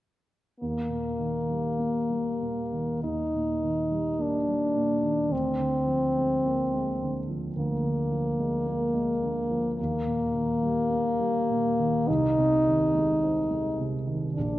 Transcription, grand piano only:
0.61 3.01 D#2 soft
0.90 1.37 A#2 soft
1.18 1.67 D#3 soft
1.50 1.98 G3 soft
1.79 2.28 A#3 soft
2.10 2.61 G3 soft
2.42 2.92 A#2 soft
2.73 3.22 D#3 soft
3.03 5.27 D#2 soft
3.35 3.80 A#2 soft
3.63 4.08 D#3 soft
3.92 4.36 G3 soft
4.19 4.64 A#3 soft
4.48 4.92 G3 soft
4.76 5.20 A#2 soft
5.02 5.31 D#3 soft
5.29 7.52 D2 soft
5.58 6.06 D3 soft
5.86 6.34 F3 soft
6.17 6.63 G#3 soft
6.46 6.91 A#3 soft
6.73 7.18 G#3 soft
7.02 7.46 D3 soft
7.29 7.73 F3 soft
7.56 9.74 D2 soft
7.84 8.28 D3 soft
8.11 8.55 F3 soft
8.40 8.84 G#3 soft
8.67 9.11 A#3 soft
8.94 9.39 G#3 soft
9.23 9.67 D3 soft
9.51 9.78 F3 soft
9.79 12.04 D#2 soft
10.06 10.49 A#2 soft
10.34 10.77 D#3 soft
10.61 11.06 G3 soft
10.90 11.36 A#3 soft
11.19 11.67 G3 soft
11.50 11.97 A#2 soft
11.79 12.08 D#3 soft
12.10 14.33 C2 soft
12.38 12.82 C3 soft
12.68 13.11 D#3 soft
12.95 13.38 G#3 soft
13.23 13.67 C4 soft
13.50 13.95 G#3 soft
13.79 14.25 C3 soft
14.07 14.36 D#3 soft
14.38 14.59 A#1 soft

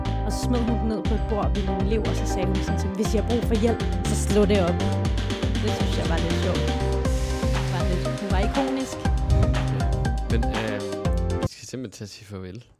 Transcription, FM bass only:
0.05 0.36 A1 medium
0.43 0.63 C2 medium
0.68 0.89 C2 medium
1.05 1.36 C2 loud
1.43 1.74 C2 medium
1.80 2.01 C2 loud
2.05 2.36 A1 loud
2.42 2.63 C2 medium
2.67 2.88 E2 medium
3.05 3.36 F2 loud
3.43 3.74 F2 medium
3.80 4.01 F2 loud
4.05 4.36 D2 loud
4.43 4.63 F2 medium
4.67 4.78 F2 medium
4.80 5.32 G2 loud
5.43 5.74 G2 loud
5.80 6.01 G2 loud
6.05 6.26 F2 loud
6.30 6.53 F2 medium
6.55 6.78 D2 medium
6.80 7.03 C2 medium
7.05 7.36 C2 loud
7.43 8.16 C3 medium
8.30 8.51 C2 loud
9.05 9.36 C2 loud
9.43 10.16 C3 medium
10.30 10.51 C2 loud
11.05 11.36 F2 loud
11.43 11.47 F3 medium

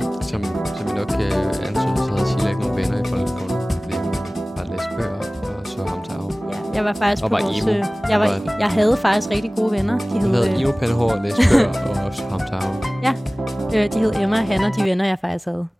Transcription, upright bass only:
0.00 0.31 E3 loud
0.33 0.54 E2 loud
0.55 0.85 E3 loud
0.87 1.07 E2 medium
1.08 1.40 C2 loud
1.42 1.72 G2 medium
1.74 2.05 C3 loud
2.08 2.28 C2 loud
2.30 2.59 C3 medium
2.63 2.82 A#1 loud
2.83 3.14 B1 loud
3.18 3.47 F#2 medium
3.50 3.69 B2 loud
3.70 3.81 E2 loud
3.83 4.02 E2 loud
4.04 4.13 E3 medium
4.13 4.33 F#2 medium
4.35 4.55 E2 medium
4.56 5.18 E2 medium
5.22 5.33 E2 medium
5.34 5.84 D2 medium
5.87 6.28 E3 loud
6.30 6.92 E2 medium
6.95 7.06 E2 medium
7.07 7.57 D2 medium
7.60 8.01 E3 medium
8.04 8.66 G2 medium
8.69 8.79 G2 medium
8.80 9.31 F2 medium
9.34 9.75 G3 loud
9.78 10.40 G2 medium
10.43 10.54 G2 medium
10.55 11.05 F2 medium
11.08 11.49 G3 medium
11.52 12.14 C2 medium
12.18 12.29 C2 medium
12.30 12.80 A1 medium
12.82 13.23 C3 medium
13.26 13.88 C2 medium
13.92 14.02 C2 medium
14.03 14.53 A1 medium
14.56 14.85 C3 medium

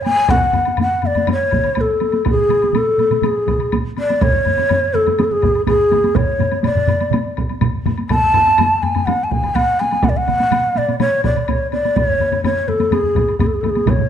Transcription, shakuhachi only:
0.05 0.32 G#5 loud
0.30 0.79 F#5 medium
0.81 1.07 F#5 medium
1.06 1.29 D5 medium
1.32 1.82 C#5 medium
1.81 2.28 A4 medium
2.29 2.78 G#4 medium
2.77 3.27 A4 medium
3.25 3.74 G#4 medium
3.99 4.24 D5 medium
4.22 4.96 C#5 loud
4.94 5.20 A4 medium
5.19 5.26 G#4 medium
5.24 5.33 A4 medium
5.32 5.66 G#4 medium
5.67 6.17 G#4 medium
6.15 6.63 C#5 medium
6.64 7.33 D5 medium
8.09 8.84 A5 medium
8.82 9.07 G#5 medium
9.06 9.25 F#5 medium
9.24 9.33 A5 medium
9.31 9.57 G#5 medium
9.55 9.81 F#5 medium
9.80 10.06 G#5 medium
10.04 10.11 F#5 medium
10.09 10.18 D5 medium
10.17 10.79 F#5 medium
10.77 10.99 D5 medium
11.00 11.22 C#5 medium
11.24 11.51 D5 medium
11.49 11.71 C#5 medium
11.72 11.98 D5 medium
11.96 12.44 C#5 medium
12.45 12.70 C#5 medium
12.68 12.94 A4 medium
12.92 13.38 G#4 medium
13.39 13.48 G#4 medium
13.46 13.55 A4 medium
13.54 13.62 G#4 medium
13.61 13.71 A4 medium
13.70 13.90 G#4 medium
13.89 14.09 C#5 medium

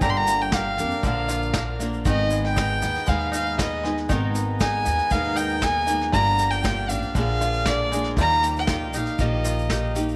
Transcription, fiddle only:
0.02 0.11 A#5 loud
0.10 0.19 C6 medium
0.17 0.43 A#5 loud
0.42 0.56 G5 medium
0.55 1.05 F5 medium
1.07 1.78 F5 medium
2.10 2.44 D#5 loud
2.46 3.11 G5 loud
3.09 3.34 F5 medium
3.35 3.58 F5 medium
3.59 3.95 D#5 medium
4.61 5.13 G#5 loud
5.12 5.38 F5 loud
5.37 5.65 G5 loud
5.63 6.01 G#5 loud
6.13 6.52 A#5 loud
6.51 6.91 G5 loud
6.89 7.15 F5 medium
7.16 7.69 F5 medium
7.67 8.05 D5 medium
8.21 8.55 A#5 loud
8.59 8.93 G5 medium
8.97 9.23 F5 medium
9.21 9.97 D#5 medium

